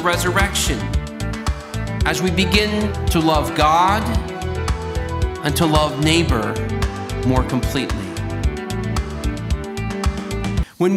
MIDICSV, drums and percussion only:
0, 0, Header, 1, 2, 480
1, 0, Start_track
1, 0, Tempo, 535714
1, 1798, Time_signature, 4, 2, 24, 8
1, 9527, End_track
2, 0, Start_track
2, 0, Title_t, "Drums"
2, 0, Note_on_c, 9, 42, 36
2, 87, Note_off_c, 9, 42, 0
2, 117, Note_on_c, 9, 42, 93
2, 207, Note_off_c, 9, 42, 0
2, 237, Note_on_c, 9, 42, 36
2, 327, Note_off_c, 9, 42, 0
2, 357, Note_on_c, 9, 39, 120
2, 357, Note_on_c, 9, 42, 61
2, 366, Note_on_c, 9, 36, 118
2, 447, Note_off_c, 9, 39, 0
2, 447, Note_off_c, 9, 42, 0
2, 455, Note_off_c, 9, 36, 0
2, 477, Note_on_c, 9, 42, 38
2, 567, Note_off_c, 9, 42, 0
2, 595, Note_on_c, 9, 36, 67
2, 597, Note_on_c, 9, 42, 80
2, 684, Note_off_c, 9, 36, 0
2, 687, Note_off_c, 9, 42, 0
2, 718, Note_on_c, 9, 42, 38
2, 807, Note_off_c, 9, 42, 0
2, 838, Note_on_c, 9, 42, 63
2, 842, Note_on_c, 9, 36, 108
2, 927, Note_off_c, 9, 42, 0
2, 932, Note_off_c, 9, 36, 0
2, 958, Note_on_c, 9, 42, 38
2, 1047, Note_off_c, 9, 42, 0
2, 1077, Note_on_c, 9, 42, 86
2, 1167, Note_off_c, 9, 42, 0
2, 1198, Note_on_c, 9, 39, 37
2, 1198, Note_on_c, 9, 42, 38
2, 1287, Note_off_c, 9, 39, 0
2, 1287, Note_off_c, 9, 42, 0
2, 1318, Note_on_c, 9, 39, 126
2, 1318, Note_on_c, 9, 42, 64
2, 1321, Note_on_c, 9, 36, 118
2, 1407, Note_off_c, 9, 39, 0
2, 1407, Note_off_c, 9, 42, 0
2, 1411, Note_off_c, 9, 36, 0
2, 1438, Note_on_c, 9, 42, 37
2, 1527, Note_off_c, 9, 42, 0
2, 1557, Note_on_c, 9, 42, 88
2, 1647, Note_off_c, 9, 42, 0
2, 1677, Note_on_c, 9, 42, 37
2, 1767, Note_off_c, 9, 42, 0
2, 1797, Note_on_c, 9, 42, 64
2, 1799, Note_on_c, 9, 36, 117
2, 1887, Note_off_c, 9, 42, 0
2, 1888, Note_off_c, 9, 36, 0
2, 1918, Note_on_c, 9, 42, 34
2, 2007, Note_off_c, 9, 42, 0
2, 2038, Note_on_c, 9, 42, 88
2, 2127, Note_off_c, 9, 42, 0
2, 2158, Note_on_c, 9, 42, 36
2, 2248, Note_off_c, 9, 42, 0
2, 2277, Note_on_c, 9, 36, 107
2, 2277, Note_on_c, 9, 39, 118
2, 2277, Note_on_c, 9, 42, 61
2, 2367, Note_off_c, 9, 36, 0
2, 2367, Note_off_c, 9, 39, 0
2, 2367, Note_off_c, 9, 42, 0
2, 2398, Note_on_c, 9, 42, 37
2, 2488, Note_off_c, 9, 42, 0
2, 2517, Note_on_c, 9, 42, 79
2, 2607, Note_off_c, 9, 42, 0
2, 2638, Note_on_c, 9, 42, 39
2, 2728, Note_off_c, 9, 42, 0
2, 2754, Note_on_c, 9, 36, 103
2, 2758, Note_on_c, 9, 42, 61
2, 2844, Note_off_c, 9, 36, 0
2, 2848, Note_off_c, 9, 42, 0
2, 2878, Note_on_c, 9, 39, 37
2, 2878, Note_on_c, 9, 42, 38
2, 2968, Note_off_c, 9, 39, 0
2, 2968, Note_off_c, 9, 42, 0
2, 2998, Note_on_c, 9, 36, 60
2, 2998, Note_on_c, 9, 42, 83
2, 3087, Note_off_c, 9, 42, 0
2, 3088, Note_off_c, 9, 36, 0
2, 3118, Note_on_c, 9, 42, 36
2, 3208, Note_off_c, 9, 42, 0
2, 3236, Note_on_c, 9, 36, 123
2, 3238, Note_on_c, 9, 39, 122
2, 3238, Note_on_c, 9, 42, 60
2, 3325, Note_off_c, 9, 36, 0
2, 3327, Note_off_c, 9, 39, 0
2, 3327, Note_off_c, 9, 42, 0
2, 3357, Note_on_c, 9, 42, 36
2, 3447, Note_off_c, 9, 42, 0
2, 3477, Note_on_c, 9, 42, 88
2, 3567, Note_off_c, 9, 42, 0
2, 3597, Note_on_c, 9, 42, 34
2, 3687, Note_off_c, 9, 42, 0
2, 3716, Note_on_c, 9, 36, 116
2, 3718, Note_on_c, 9, 42, 60
2, 3805, Note_off_c, 9, 36, 0
2, 3808, Note_off_c, 9, 42, 0
2, 3838, Note_on_c, 9, 42, 36
2, 3928, Note_off_c, 9, 42, 0
2, 3957, Note_on_c, 9, 42, 88
2, 4047, Note_off_c, 9, 42, 0
2, 4077, Note_on_c, 9, 42, 37
2, 4167, Note_off_c, 9, 42, 0
2, 4197, Note_on_c, 9, 39, 117
2, 4197, Note_on_c, 9, 42, 61
2, 4201, Note_on_c, 9, 36, 106
2, 4287, Note_off_c, 9, 39, 0
2, 4287, Note_off_c, 9, 42, 0
2, 4291, Note_off_c, 9, 36, 0
2, 4317, Note_on_c, 9, 42, 38
2, 4407, Note_off_c, 9, 42, 0
2, 4437, Note_on_c, 9, 42, 82
2, 4440, Note_on_c, 9, 36, 55
2, 4527, Note_off_c, 9, 42, 0
2, 4530, Note_off_c, 9, 36, 0
2, 4558, Note_on_c, 9, 42, 39
2, 4648, Note_off_c, 9, 42, 0
2, 4676, Note_on_c, 9, 36, 97
2, 4678, Note_on_c, 9, 42, 63
2, 4765, Note_off_c, 9, 36, 0
2, 4767, Note_off_c, 9, 42, 0
2, 4798, Note_on_c, 9, 42, 38
2, 4887, Note_off_c, 9, 42, 0
2, 4918, Note_on_c, 9, 42, 80
2, 5007, Note_off_c, 9, 42, 0
2, 5038, Note_on_c, 9, 39, 34
2, 5038, Note_on_c, 9, 42, 35
2, 5128, Note_off_c, 9, 39, 0
2, 5128, Note_off_c, 9, 42, 0
2, 5155, Note_on_c, 9, 36, 116
2, 5158, Note_on_c, 9, 39, 114
2, 5158, Note_on_c, 9, 42, 64
2, 5245, Note_off_c, 9, 36, 0
2, 5247, Note_off_c, 9, 39, 0
2, 5247, Note_off_c, 9, 42, 0
2, 5278, Note_on_c, 9, 42, 37
2, 5368, Note_off_c, 9, 42, 0
2, 5398, Note_on_c, 9, 42, 86
2, 5487, Note_off_c, 9, 42, 0
2, 5518, Note_on_c, 9, 42, 35
2, 5608, Note_off_c, 9, 42, 0
2, 5636, Note_on_c, 9, 36, 112
2, 5638, Note_on_c, 9, 42, 62
2, 5726, Note_off_c, 9, 36, 0
2, 5727, Note_off_c, 9, 42, 0
2, 5758, Note_on_c, 9, 42, 36
2, 5848, Note_off_c, 9, 42, 0
2, 5878, Note_on_c, 9, 42, 93
2, 5968, Note_off_c, 9, 42, 0
2, 5998, Note_on_c, 9, 42, 37
2, 6087, Note_off_c, 9, 42, 0
2, 6112, Note_on_c, 9, 36, 113
2, 6117, Note_on_c, 9, 39, 112
2, 6117, Note_on_c, 9, 42, 63
2, 6202, Note_off_c, 9, 36, 0
2, 6207, Note_off_c, 9, 39, 0
2, 6207, Note_off_c, 9, 42, 0
2, 6237, Note_on_c, 9, 42, 38
2, 6327, Note_off_c, 9, 42, 0
2, 6357, Note_on_c, 9, 42, 86
2, 6446, Note_off_c, 9, 42, 0
2, 6477, Note_on_c, 9, 42, 38
2, 6567, Note_off_c, 9, 42, 0
2, 6597, Note_on_c, 9, 42, 63
2, 6602, Note_on_c, 9, 36, 96
2, 6686, Note_off_c, 9, 42, 0
2, 6692, Note_off_c, 9, 36, 0
2, 6717, Note_on_c, 9, 39, 35
2, 6717, Note_on_c, 9, 42, 38
2, 6807, Note_off_c, 9, 39, 0
2, 6807, Note_off_c, 9, 42, 0
2, 6836, Note_on_c, 9, 36, 60
2, 6838, Note_on_c, 9, 42, 87
2, 6925, Note_off_c, 9, 36, 0
2, 6927, Note_off_c, 9, 42, 0
2, 6958, Note_on_c, 9, 42, 36
2, 7047, Note_off_c, 9, 42, 0
2, 7078, Note_on_c, 9, 39, 109
2, 7078, Note_on_c, 9, 42, 67
2, 7079, Note_on_c, 9, 36, 98
2, 7167, Note_off_c, 9, 39, 0
2, 7167, Note_off_c, 9, 42, 0
2, 7169, Note_off_c, 9, 36, 0
2, 7198, Note_on_c, 9, 42, 35
2, 7287, Note_off_c, 9, 42, 0
2, 7318, Note_on_c, 9, 42, 88
2, 7407, Note_off_c, 9, 42, 0
2, 7438, Note_on_c, 9, 42, 36
2, 7527, Note_off_c, 9, 42, 0
2, 7558, Note_on_c, 9, 42, 65
2, 7562, Note_on_c, 9, 36, 104
2, 7647, Note_off_c, 9, 42, 0
2, 7651, Note_off_c, 9, 36, 0
2, 7677, Note_on_c, 9, 42, 39
2, 7767, Note_off_c, 9, 42, 0
2, 7797, Note_on_c, 9, 42, 98
2, 7887, Note_off_c, 9, 42, 0
2, 7917, Note_on_c, 9, 42, 38
2, 8007, Note_off_c, 9, 42, 0
2, 8036, Note_on_c, 9, 36, 105
2, 8037, Note_on_c, 9, 39, 113
2, 8037, Note_on_c, 9, 42, 70
2, 8126, Note_off_c, 9, 36, 0
2, 8126, Note_off_c, 9, 39, 0
2, 8126, Note_off_c, 9, 42, 0
2, 8157, Note_on_c, 9, 42, 42
2, 8247, Note_off_c, 9, 42, 0
2, 8277, Note_on_c, 9, 42, 85
2, 8280, Note_on_c, 9, 36, 58
2, 8366, Note_off_c, 9, 42, 0
2, 8369, Note_off_c, 9, 36, 0
2, 8397, Note_on_c, 9, 42, 41
2, 8487, Note_off_c, 9, 42, 0
2, 8516, Note_on_c, 9, 36, 113
2, 8517, Note_on_c, 9, 42, 67
2, 8606, Note_off_c, 9, 36, 0
2, 8607, Note_off_c, 9, 42, 0
2, 8637, Note_on_c, 9, 42, 40
2, 8727, Note_off_c, 9, 42, 0
2, 8757, Note_on_c, 9, 42, 84
2, 8846, Note_off_c, 9, 42, 0
2, 8877, Note_on_c, 9, 39, 35
2, 8877, Note_on_c, 9, 42, 38
2, 8967, Note_off_c, 9, 39, 0
2, 8967, Note_off_c, 9, 42, 0
2, 8997, Note_on_c, 9, 39, 115
2, 8997, Note_on_c, 9, 42, 67
2, 9008, Note_on_c, 9, 36, 119
2, 9086, Note_off_c, 9, 39, 0
2, 9086, Note_off_c, 9, 42, 0
2, 9097, Note_off_c, 9, 36, 0
2, 9117, Note_on_c, 9, 38, 72
2, 9117, Note_on_c, 9, 42, 40
2, 9206, Note_off_c, 9, 38, 0
2, 9206, Note_off_c, 9, 42, 0
2, 9237, Note_on_c, 9, 42, 91
2, 9326, Note_off_c, 9, 42, 0
2, 9357, Note_on_c, 9, 38, 92
2, 9357, Note_on_c, 9, 42, 38
2, 9447, Note_off_c, 9, 38, 0
2, 9447, Note_off_c, 9, 42, 0
2, 9474, Note_on_c, 9, 36, 108
2, 9478, Note_on_c, 9, 42, 68
2, 9478, Note_on_c, 9, 47, 47
2, 9527, Note_off_c, 9, 36, 0
2, 9527, Note_off_c, 9, 42, 0
2, 9527, Note_off_c, 9, 47, 0
2, 9527, End_track
0, 0, End_of_file